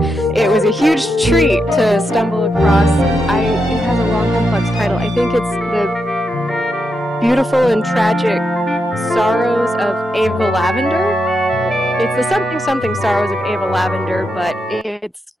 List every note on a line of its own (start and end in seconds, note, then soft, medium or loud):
0.00 0.31 D#2 medium
0.00 0.30 D#3 medium
0.00 1.28 D#3 medium
0.00 1.28 G3 soft
0.17 0.60 A#3 soft
0.17 0.27 A#4 medium
0.38 0.54 A#3 medium
0.38 0.55 D#4 medium
0.38 0.72 D#4 medium
0.38 1.28 D#4 medium
0.38 0.60 C5 loud
0.38 0.71 G5 medium
0.38 0.47 G5 medium
0.38 0.71 A#5 medium
0.59 1.04 A#3 soft
0.59 0.69 A#4 medium
0.80 0.98 A#3 medium
0.80 1.14 D#4 medium
0.80 0.99 D#4 medium
0.80 1.03 G4 medium
0.80 1.28 G4 medium
0.80 1.14 G5 medium
0.80 0.90 G5 medium
0.80 1.14 A#5 medium
1.02 1.69 A#3 medium
1.02 1.25 A4 medium
1.25 1.60 A#1 medium
1.25 2.58 A#2 medium
1.25 1.61 A#2 medium
1.25 1.47 A#4 loud
1.48 1.91 F3 soft
1.48 1.58 D5 medium
1.68 1.84 A#3 medium
1.68 3.45 A#3 soft
1.68 2.01 D4 medium
1.68 1.86 D4 medium
1.68 1.79 D#5 loud
1.68 1.77 F5 medium
1.68 2.02 F5 medium
1.68 2.02 A#5 medium
1.90 2.34 F3 soft
1.90 2.00 G4 loud
2.11 2.27 A#3 medium
2.11 2.44 D4 medium
2.11 2.28 D4 medium
2.11 2.76 D4 medium
2.11 2.22 F4 medium
2.11 2.20 F5 medium
2.11 2.45 F5 medium
2.11 2.45 A#5 medium
2.35 2.58 F3 soft
2.35 2.45 A#4 medium
2.55 2.96 D#2 medium
2.55 3.01 D#3 medium
2.55 2.71 A#3 medium
2.55 2.96 D4 medium
2.55 2.71 D4 medium
2.55 2.77 G4 loud
2.55 2.63 G5 medium
2.55 2.97 G5 medium
2.55 2.97 A#5 medium
2.77 3.01 D4 soft
2.77 3.20 G4 soft
2.77 2.87 A#4 medium
2.98 3.43 E1 medium
2.98 3.43 E2 medium
2.98 3.44 E3 medium
2.98 3.14 A#3 medium
2.98 3.42 C#4 medium
2.98 3.15 C#4 soft
2.98 3.20 C5 medium
2.98 3.07 G5 medium
2.98 3.42 G5 medium
2.98 3.42 A#5 medium
3.21 3.45 C#4 soft
3.21 3.45 G4 soft
3.21 3.32 A#4 medium
3.32 3.37 G4 medium
3.42 3.85 F1 medium
3.42 3.86 F2 medium
3.42 4.08 F3 medium
3.42 3.59 A3 soft
3.42 3.59 C4 soft
3.42 3.87 C4 medium
3.42 3.65 D#4 medium
3.42 3.51 F#5 soft
3.42 3.87 F#5 medium
3.42 3.87 A5 medium
3.65 3.88 C4 soft
3.65 3.75 C4 medium
3.65 3.89 F#4 soft
3.86 4.97 A#1 medium
3.86 4.96 A#2 medium
3.86 4.99 A#2 medium
3.86 4.73 A#3 medium
3.86 4.96 D4 medium
3.86 4.99 F5 medium
3.86 4.27 A#5 medium
4.09 4.52 F3 soft
4.30 5.04 A#3 soft
4.30 4.47 A#3 soft
4.30 4.46 D4 soft
4.30 4.38 F5 soft
4.30 4.41 A#5 medium
4.53 4.96 F3 soft
4.53 4.75 D6 medium
4.73 4.91 A#3 soft
4.73 4.89 D4 soft
4.73 5.08 D4 soft
4.73 4.84 F5 soft
4.73 4.83 D#6 medium
4.97 6.42 A#2 medium
4.97 7.60 F3 soft
4.97 5.19 D6 medium
5.05 6.36 A#3 soft
5.10 6.40 D4 soft
5.14 6.45 F4 soft
5.14 5.48 F4 medium
5.19 6.46 A#3 medium
5.19 6.46 D5 medium
5.19 6.47 F5 medium
5.51 5.56 G4 medium
5.61 5.94 A4 medium
5.95 6.00 A#4 medium
6.06 6.29 G4 medium
6.28 6.51 F4 medium
6.32 7.73 D3 medium
6.37 7.75 A#3 soft
6.37 7.77 D4 soft
6.46 7.77 D3 medium
6.46 7.74 F4 soft
6.46 6.71 A#4 medium
6.46 9.05 F5 medium
6.46 7.76 A#5 medium
6.72 6.94 G4 medium
6.93 7.58 F4 medium
7.62 10.31 F3 medium
7.66 8.95 A3 soft
7.71 8.99 C4 soft
7.75 9.04 F4 soft
7.75 9.06 A5 medium
7.80 9.07 F3 medium
7.80 8.10 C4 medium
8.12 8.22 D4 medium
8.24 8.55 D#4 medium
8.56 8.60 F4 medium
8.66 8.76 D4 medium
8.90 10.31 A2 medium
8.90 9.09 C4 medium
8.96 10.25 A3 medium
9.00 10.36 C4 soft
9.05 10.38 F4 medium
9.05 10.36 C6 medium
9.09 10.36 A3 medium
9.09 9.19 F4 loud
9.09 10.36 F5 medium
9.32 9.41 D4 medium
9.53 10.16 C4 medium
10.22 11.62 F#2 medium
10.26 11.54 A3 soft
10.30 11.66 C#4 medium
10.35 11.64 F#4 soft
10.39 11.70 F#3 medium
10.39 10.49 A4 medium
10.39 12.81 A5 medium
10.39 11.65 C#6 medium
10.62 10.82 C#5 medium
10.85 11.28 E5 medium
11.27 11.48 F#5 medium
11.49 12.91 B2 medium
11.49 11.69 E5 medium
11.55 12.93 A3 soft
11.60 12.89 D4 soft
11.65 12.81 B2 medium
11.65 13.85 F#4 soft
11.69 11.91 D5 loud
11.69 14.06 D6 medium
11.94 12.13 C#5 medium
12.14 12.97 B4 medium
12.81 13.66 G2 soft
12.85 13.80 B3 soft
12.90 13.76 D4 soft
12.94 14.29 G2 medium
12.94 13.80 G4 soft
12.94 13.86 B4 medium
13.00 13.34 F#4 medium
13.33 13.42 G4 medium
13.43 13.74 A4 medium
13.68 14.22 G2 soft
13.72 14.24 A#3 soft
13.72 13.85 B4 medium
13.77 14.19 D4 soft
13.81 14.29 G4 soft
13.81 14.27 A#4 medium
13.86 14.08 F#4 medium
14.06 14.27 E4 medium
14.11 14.81 A2 soft
14.15 14.81 A3 soft
14.20 14.81 D4 soft
14.24 14.68 A2 soft
14.24 14.81 F#4 soft
14.24 14.81 F#4 medium
14.24 14.81 A5 soft
14.24 14.81 D6 soft
14.72 14.81 A2 medium